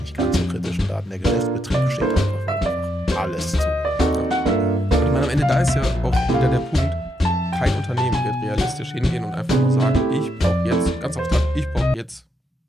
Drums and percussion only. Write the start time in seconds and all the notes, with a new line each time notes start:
0.19 snare
0.34 kick, snare, hi-hat pedal
0.64 snare
0.79 brush sweep, kick, snare
1.24 kick, snare, hi-hat pedal
1.70 brush sweep, kick, snare
2.16 kick, snare, hi-hat pedal
2.62 brush sweep, kick, snare
3.08 kick, snare, hi-hat pedal
3.38 snare
3.53 brush sweep, kick, snare
3.99 kick, snare, hi-hat pedal
4.30 snare
4.45 brush sweep, kick, snare
4.91 kick, snare, hi-hat pedal
5.22 snare
5.37 mid tom
5.52 mid tom
5.67 floor tom
5.83 snare, hi-hat pedal
6.13 kick, crash
6.28 brush sweep, kick, snare
6.74 kick, snare, hi-hat pedal
7.20 brush sweep, kick, snare
7.66 kick, snare, hi-hat pedal
7.97 snare
8.12 brush sweep, kick, snare
8.58 kick, snare, hi-hat pedal
9.03 brush sweep, kick, snare
9.49 kick, snare, hi-hat pedal
9.80 snare
9.94 brush sweep, kick, snare
10.40 kick, snare, hi-hat pedal
10.71 snare
10.86 brush sweep, kick, snare
11.31 kick, snare, hi-hat pedal
11.77 brush sweep, kick, snare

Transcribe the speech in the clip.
nicht ganz so kritischen Daten. Der Geschäftsbetrieb steht einfach, weil einfach alles zugemacht wird. Ja. Ja. Und ich meine, am Ende da ist ja auch wieder der Punkt, kein Unternehmen wird realistisch hingehen und einfach nur sagen, ich brauche jetzt, ganz abstrakt, ich brauche jetzt